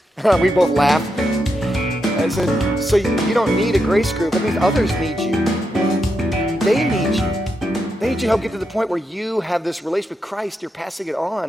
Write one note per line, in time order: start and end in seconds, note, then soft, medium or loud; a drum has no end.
0.32 0.44 B1 loud
0.32 0.58 D4 medium
0.32 0.59 A4 medium
0.32 0.59 C#5 loud
0.32 kick loud
0.32 closed hi-hat medium
0.32 shaker medium
0.48 shaker medium
0.60 0.96 B3 medium
0.60 0.96 D4 medium
0.60 0.96 A4 medium
0.60 0.97 C#5 loud
0.60 muted clean electric guitar stroke soft
0.60 closed hi-hat medium
0.75 0.98 B1 medium
0.75 0.88 D4 medium
0.75 0.88 A4 medium
0.75 0.88 D5 medium
0.75 shaker medium
0.89 muted clean electric guitar stroke soft
0.89 snare loud
0.89 clap medium
0.89 closed hi-hat medium
0.89 shaker medium
1.04 muted clean electric guitar stroke soft
1.04 shaker soft
1.17 1.40 D2 medium
1.17 1.89 B3 medium
1.17 1.35 D4 medium
1.17 1.89 D4 medium
1.17 1.89 A4 medium
1.17 1.32 A4 medium
1.17 1.90 C#5 loud
1.17 1.32 C#5 loud
1.17 open hi-hat medium
1.17 shaker soft
1.33 muted clean electric guitar stroke soft
1.33 closed hi-hat medium
1.33 shaker medium
1.46 kick loud
1.46 closed hi-hat medium
1.46 shaker medium
1.61 1.72 B1 medium
1.61 muted clean electric guitar stroke medium
1.61 shaker medium
1.74 1.97 B2 loud
1.74 1.92 D4 medium
1.74 1.90 A4 medium
1.74 1.89 C#5 loud
1.74 kick medium
1.74 closed hi-hat medium
1.74 shaker medium
1.90 muted clean electric guitar stroke soft
1.90 shaker medium
2.03 2.21 D4 medium
2.03 2.18 A4 medium
2.03 2.18 D5 medium
2.03 snare loud
2.03 clap medium
2.03 closed hi-hat medium
2.03 shaker medium
2.18 2.29 F#2 medium
2.18 muted clean electric guitar stroke medium
2.18 closed hi-hat medium
2.18 shaker medium
2.32 2.44 G1 medium
2.32 muted clean electric guitar stroke soft
2.32 open hi-hat medium
2.47 2.58 A1 medium
2.47 2.82 B3 loud
2.47 2.82 D4 medium
2.47 2.59 D4 soft
2.47 2.82 A4 medium
2.47 2.60 A4 medium
2.47 2.60 C#5 medium
2.47 2.82 C#5 loud
2.47 shaker medium
2.61 2.72 B1 loud
2.61 2.87 D4 medium
2.61 2.87 A4 medium
2.61 2.88 C#5 loud
2.61 kick loud
2.61 closed hi-hat medium
2.61 shaker medium
2.77 shaker medium
2.89 muted clean electric guitar stroke soft
2.89 kick medium
2.89 closed hi-hat medium
3.04 3.26 D2 medium
3.04 3.31 B3 medium
3.04 3.31 D4 medium
3.04 3.17 D4 medium
3.04 3.31 A4 medium
3.04 3.17 A4 medium
3.04 3.31 B4 medium
3.04 3.17 D5 medium
3.04 shaker medium
3.18 muted clean electric guitar stroke soft
3.18 snare loud
3.18 clap medium
3.18 closed hi-hat medium
3.18 shaker medium
3.33 muted clean electric guitar stroke soft
3.33 shaker soft
3.46 3.68 B1 loud
3.46 4.00 B3 medium
3.46 3.64 D4 medium
3.46 4.00 D4 medium
3.46 4.00 A4 medium
3.46 3.61 A4 medium
3.46 4.00 B4 loud
3.46 3.60 C#5 loud
3.46 open hi-hat medium
3.46 shaker soft
3.61 muted clean electric guitar stroke soft
3.61 shaker medium
3.75 3.97 D2 medium
3.75 kick loud
3.75 closed hi-hat loud
3.75 shaker medium
3.90 muted clean electric guitar stroke soft
3.90 shaker soft
4.03 4.21 D4 medium
4.03 4.18 A4 medium
4.03 4.17 C#5 loud
4.03 4.18 B5 medium
4.03 kick medium
4.03 closed hi-hat medium
4.03 shaker soft
4.19 4.31 A5 medium
4.19 muted clean electric guitar stroke soft
4.19 shaker medium
4.32 4.46 F#5 medium
4.32 snare loud
4.32 clap medium
4.32 closed hi-hat medium
4.32 shaker medium
4.47 4.58 E2 medium
4.47 4.60 A5 medium
4.47 muted clean electric guitar stroke soft
4.47 shaker medium
4.60 4.72 C#2 medium
4.60 4.78 D4 medium
4.60 4.75 A4 medium
4.60 4.75 C#5 medium
4.60 4.75 B5 medium
4.60 open hi-hat medium
4.76 4.86 D2 medium
4.76 5.03 A5 medium
4.76 muted clean electric guitar stroke soft
4.76 kick loud
4.76 shaker medium
4.89 5.01 E2 loud
4.89 5.16 G4 medium
4.89 5.16 D5 medium
4.89 5.16 F#5 loud
4.89 kick loud
4.89 closed hi-hat medium
4.89 shaker medium
5.05 shaker medium
5.17 5.53 G3 medium
5.17 5.54 E4 medium
5.17 5.54 F#4 medium
5.17 5.54 D5 loud
5.17 muted clean electric guitar stroke soft
5.17 closed hi-hat medium
5.33 5.55 E2 medium
5.33 5.45 G4 medium
5.33 5.46 D5 medium
5.33 5.45 G5 medium
5.33 shaker medium
5.46 muted clean electric guitar stroke medium
5.46 snare loud
5.46 clap medium
5.46 closed hi-hat medium
5.46 shaker medium
5.61 muted clean electric guitar stroke soft
5.61 shaker soft
5.74 5.97 F#2 medium
5.74 6.46 G3 loud
5.74 6.46 E4 medium
5.74 6.46 F#4 medium
5.74 5.92 G4 loud
5.74 5.82 C#5 medium
5.74 5.90 D5 medium
5.74 5.89 F#5 loud
5.74 open hi-hat medium
5.74 shaker soft
5.82 6.50 D5 loud
5.90 muted clean electric guitar stroke soft
5.90 closed hi-hat medium
5.90 shaker medium
6.03 kick loud
6.03 closed hi-hat loud
6.03 shaker loud
6.19 6.29 E2 medium
6.19 muted clean electric guitar stroke soft
6.19 shaker soft
6.32 6.54 E3 medium
6.32 6.49 G4 medium
6.32 6.47 D5 loud
6.32 6.46 F#5 loud
6.32 kick medium
6.32 closed hi-hat medium
6.32 shaker medium
6.47 muted clean electric guitar stroke medium
6.47 shaker medium
6.61 muted clean electric guitar stroke soft
6.61 snare loud
6.61 clap medium
6.61 closed hi-hat medium
6.61 shaker medium
6.76 6.86 B2 medium
6.76 6.88 G4 medium
6.76 6.88 D5 medium
6.76 6.89 F#5 medium
6.76 shaker medium
6.89 7.01 C#2 medium
6.89 7.03 G4 medium
6.89 7.03 D5 medium
6.89 7.03 F#5 medium
6.89 open hi-hat medium
7.04 7.15 D2 medium
7.04 7.39 G3 medium
7.04 7.39 E4 medium
7.04 7.39 F#4 medium
7.04 7.40 D5 loud
7.04 muted clean electric guitar stroke soft
7.04 shaker medium
7.17 7.30 E2 loud
7.17 7.44 G4 medium
7.17 7.44 D5 medium
7.17 7.45 F#5 medium
7.17 kick loud
7.17 closed hi-hat medium
7.17 shaker medium
7.33 shaker medium
7.46 muted clean electric guitar stroke soft
7.46 kick medium
7.46 closed hi-hat medium
7.46 shaker soft
7.61 7.84 F#2 medium
7.61 7.88 G3 medium
7.61 7.88 E4 medium
7.61 7.88 F#4 medium
7.61 7.73 G4 soft
7.61 7.74 D5 medium
7.61 7.88 D5 medium
7.61 7.74 G5 medium
7.61 shaker medium
7.74 muted clean electric guitar stroke soft
7.74 snare loud
7.74 clap medium
7.74 closed hi-hat medium
7.74 shaker medium
7.90 muted clean electric guitar stroke soft
7.90 shaker soft
8.03 8.26 E2 medium
8.03 8.57 G3 medium
8.03 8.57 E4 medium
8.03 8.57 F#4 medium
8.03 8.21 G4 medium
8.03 8.18 D5 medium
8.03 8.57 D5 loud
8.03 8.17 F#5 loud
8.03 open hi-hat medium
8.03 shaker soft
8.18 muted clean electric guitar stroke soft
8.18 shaker soft
8.32 8.54 F#2 medium
8.32 kick loud
8.32 closed hi-hat loud
8.32 shaker medium
8.47 muted clean electric guitar stroke soft
8.47 shaker soft
8.60 8.78 G4 medium
8.60 8.75 D5 medium
8.60 8.74 F#5 medium
8.60 kick medium
8.60 closed hi-hat medium
8.60 shaker medium
8.76 8.89 E5 medium
8.76 muted clean electric guitar stroke soft
8.76 shaker medium
8.89 9.01 E3 medium
8.89 9.06 G4 medium
8.89 9.04 D5 medium
8.89 9.04 F#5 medium
8.89 9.04 G5 medium
8.89 snare loud
8.89 clap medium
8.89 closed hi-hat medium
8.89 shaker medium
9.04 9.15 E2 medium
9.04 9.17 G5 medium
9.04 muted clean electric guitar stroke medium
9.04 closed hi-hat medium
9.04 shaker medium
9.17 9.32 A5 medium
9.17 muted clean electric guitar stroke soft
9.17 open hi-hat medium
9.17 shaker medium
9.32 9.44 D2 medium
9.32 9.46 G4 soft
9.32 9.45 D5 medium
9.32 9.45 F#5 medium
9.32 9.60 B5 medium
9.32 kick loud
9.32 shaker medium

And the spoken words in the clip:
we both laugh. I said, so you don't need a grace group. That means others need you. You- They need you. They need you to help get to the point where you have this relationship with Christ. You're passing it on.